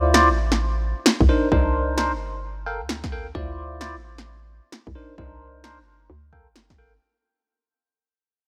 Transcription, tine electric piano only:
0.00 0.12 E4 loud
0.00 0.12 F4 medium
0.00 0.12 C5 medium
0.00 0.12 D5 loud
0.14 0.28 E4 medium
0.14 0.28 F4 medium
0.14 0.28 C5 medium
0.14 0.28 D5 medium
1.29 1.48 D4 medium
1.29 1.48 D#4 medium
1.29 1.48 A#4 medium
1.29 1.48 C5 medium
1.52 1.96 D4 medium
1.52 1.96 D#4 medium
1.52 1.96 A#4 medium
1.52 1.96 C5 loud
1.98 2.11 D4 medium
1.98 2.11 D#4 medium
1.98 2.11 A#4 medium
1.98 2.11 C5 loud
2.66 2.80 A4 medium
2.66 2.80 A#4 medium
2.66 2.80 F5 medium
2.66 2.80 G5 medium
3.12 3.26 A4 medium
3.12 3.26 A#4 medium
3.12 3.26 F5 medium
3.12 3.26 G5 medium
3.35 3.79 E4 loud
3.35 3.79 F4 medium
3.35 3.79 C5 medium
3.35 3.79 D5 loud
3.81 3.95 E4 medium
3.81 3.95 F4 medium
3.81 3.95 C5 medium
3.81 3.95 D5 medium
4.95 5.14 D4 medium
4.95 5.14 D#4 medium
4.95 5.14 A#4 medium
4.95 5.14 C5 medium
5.18 5.62 D4 medium
5.18 5.62 D#4 medium
5.18 5.62 A#4 medium
5.18 5.62 C5 loud
5.64 5.78 D4 medium
5.64 5.78 D#4 medium
5.64 5.78 A#4 medium
5.64 5.78 C5 loud
6.33 6.46 A4 medium
6.33 6.46 A#4 medium
6.33 6.46 F5 medium
6.33 6.46 G5 medium
6.78 6.92 A4 medium
6.78 6.92 A#4 medium
6.78 6.92 F5 medium
6.78 6.92 G5 medium

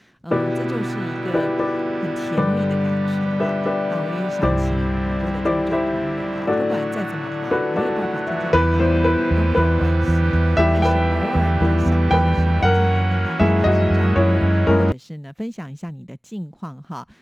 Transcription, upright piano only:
0.31 1.05 B2 medium
0.31 1.12 E4 medium
0.31 1.12 G4 medium
0.31 1.12 B4 medium
0.31 1.12 D5 medium
1.34 1.54 E4 medium
1.34 1.54 G4 medium
1.34 1.55 B4 medium
1.34 1.55 D5 medium
1.59 2.20 E4 medium
1.59 2.20 G4 medium
1.59 2.20 B4 soft
1.59 2.20 D5 medium
2.37 3.10 G2 medium
2.37 3.10 D3 medium
2.37 3.17 D4 medium
2.37 3.18 G4 medium
2.37 3.18 B4 medium
2.37 3.18 D5 medium
3.40 3.60 D4 medium
3.40 3.60 G4 medium
3.40 3.60 B4 medium
3.40 3.60 E5 medium
3.65 4.26 D4 medium
3.65 4.26 G4 medium
3.65 4.26 B4 medium
3.65 4.26 E5 medium
4.42 5.16 G2 medium
4.42 5.23 E4 medium
4.42 5.23 G4 medium
4.42 5.23 C5 medium
4.42 5.23 D5 medium
5.45 5.65 E4 medium
5.45 5.65 G4 medium
5.45 5.65 C5 medium
5.45 5.66 D5 medium
5.72 6.32 E4 medium
5.72 6.32 G4 medium
5.72 6.32 C5 medium
5.72 6.32 E5 medium
6.47 7.21 A2 medium
6.47 7.28 D4 medium
6.47 7.28 F#4 medium
6.47 7.28 A4 medium
6.47 7.28 D5 medium
7.50 7.70 D4 medium
7.50 7.71 F#4 medium
7.50 7.71 A4 medium
7.50 7.71 B4 medium
7.76 8.36 D4 medium
7.76 8.36 F#4 medium
7.76 8.36 A4 medium
7.76 8.37 D5 medium
7.76 8.00 A5 medium
8.02 8.26 F#5 medium
8.27 8.51 E5 medium
8.53 8.77 E4 medium
8.53 8.79 B4 loud
8.79 9.52 G3 soft
8.79 9.52 B3 soft
8.79 9.04 E4 medium
8.79 9.06 C5 medium
9.05 9.53 E4 medium
9.05 9.53 B4 medium
9.55 10.29 E4 medium
9.55 10.28 B4 medium
10.57 11.60 G3 medium
10.57 11.60 B3 soft
10.57 11.60 E4 medium
10.57 10.65 G4 medium
10.57 10.63 E5 loud
10.82 11.83 B4 medium
10.82 11.82 G5 medium
11.61 11.84 G3 medium
11.61 11.84 B3 soft
11.61 11.84 E4 soft
12.11 12.60 B4 medium
12.11 12.59 G5 medium
12.62 13.37 A#4 medium
12.62 13.36 F#5 medium
13.39 13.74 G#3 medium
13.39 13.74 A#3 soft
13.39 13.75 E4 medium
13.39 13.47 G#4 medium
13.39 13.45 E5 medium
13.64 14.14 F#4 medium
13.64 14.18 D#5 medium
14.16 14.65 E4 medium
14.16 14.69 C#5 medium
14.67 14.92 G#3 medium
14.67 14.92 A#3 medium
14.67 14.74 C#4 medium
14.67 14.92 E4 medium
14.67 14.73 A#4 medium

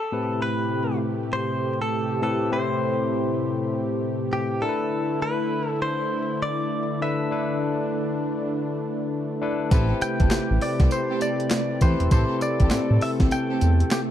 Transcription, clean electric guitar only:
0.00 0.42 A4 medium
0.42 0.98 B4 loud
1.33 1.81 C5 loud
1.82 2.22 A4 medium
2.23 2.52 A4 medium
2.53 4.28 C5 medium
4.33 4.63 G4 medium
4.62 5.22 A4 loud
5.22 5.69 B4 loud
5.69 5.82 A4 loud
5.82 6.42 C5 loud
6.42 7.02 D5 loud
7.02 7.58 E5 loud
10.02 10.64 G5 loud
10.62 10.92 D5 loud
10.92 11.22 C5 loud
11.22 11.82 D5 loud
11.82 12.10 C5 loud
12.12 12.42 C5 loud
12.42 13.04 D5 loud
13.02 13.10 E5 loud
13.32 13.94 G5 loud
13.92 14.00 G4 medium

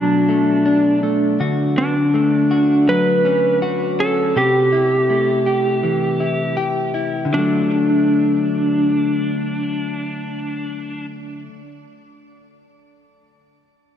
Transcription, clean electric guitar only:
0.00 1.39 B2 medium
0.00 2.87 F#3 medium
0.00 0.28 A3 medium
0.00 0.65 D4 medium
0.29 1.03 A3 medium
0.66 1.77 D4 medium
1.03 1.80 A3 medium
1.40 4.35 D3 medium
1.40 2.50 F#4 medium
1.77 1.94 B3 soft
2.14 5.09 A3 soft
2.51 3.61 F#4 soft
2.88 4.43 F#3 medium
3.25 3.98 C#4 medium
3.62 4.36 F#4 medium
3.99 4.43 C#4 medium
4.36 7.25 C3 medium
4.36 5.45 G4 medium
4.72 6.19 E4 soft
5.10 7.38 A3 soft
5.46 6.56 G4 soft
5.83 7.32 E3 soft
6.20 6.93 E4 soft
6.57 7.39 G4 medium
6.94 7.39 E4 soft
7.25 11.47 D3 medium
7.33 11.55 F#3 medium
7.38 11.60 A3 medium

